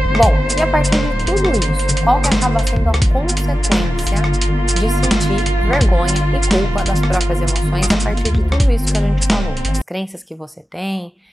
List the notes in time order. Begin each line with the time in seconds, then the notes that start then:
Already playing: D3 A#3 C5
0.05 G1
0.15 cross-stick
0.23 G1, kick, closed hi-hat
0.50 shaker
0.58 closed hi-hat
0.85 shaker
0.92 snare, closed hi-hat
1.19 closed hi-hat
1.27 G1, closed hi-hat
1.37 shaker
1.45 cross-stick
1.54 shaker
1.62 closed hi-hat
1.79 closed hi-hat
1.89 shaker
1.97 closed hi-hat
2.24 cross-stick, shaker
2.32 G1, snare, closed hi-hat
2.41 shaker
2.59 closed hi-hat
2.67 closed hi-hat
2.76 kick
2.84 D2
2.94 cross-stick, closed hi-hat
3.02 G1 F4, kick, closed hi-hat
3.29 shaker
3.37 closed hi-hat
3.64 shaker
3.72 snare, closed hi-hat
3.99 closed hi-hat
4.07 G1, closed hi-hat
4.16 shaker
4.24 cross-stick
4.34 shaker
4.41 closed hi-hat
4.68 shaker
4.76 closed hi-hat
5.03 cross-stick, shaker
5.11 G1, snare, closed hi-hat
5.21 shaker
5.38 closed hi-hat
5.46 closed hi-hat
5.64 G1
5.73 cross-stick
5.81 G1, kick, closed hi-hat
6.08 shaker
6.16 closed hi-hat
6.43 shaker
6.51 snare, closed hi-hat
6.78 closed hi-hat
6.86 G1, closed hi-hat
6.96 shaker
7.03 cross-stick
7.13 shaker
7.21 closed hi-hat
7.48 shaker
7.56 closed hi-hat
7.83 cross-stick, shaker
7.90 G1, snare, closed hi-hat
8.00 shaker
8.17 closed hi-hat
8.25 D2, closed hi-hat
8.35 kick
8.52 cross-stick
8.60 G1 C4, kick, closed hi-hat
8.87 shaker
8.95 closed hi-hat
9.22 shaker
9.30 snare, closed hi-hat
9.57 closed hi-hat
9.65 G1, closed hi-hat
9.74 shaker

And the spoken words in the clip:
Bom, e a partir de tudo isso, qual que acaba sendo a consequência de sentir vergonha e culpa das próprias emoções a partir de tudo isso que a gente falou, das crenças que você tem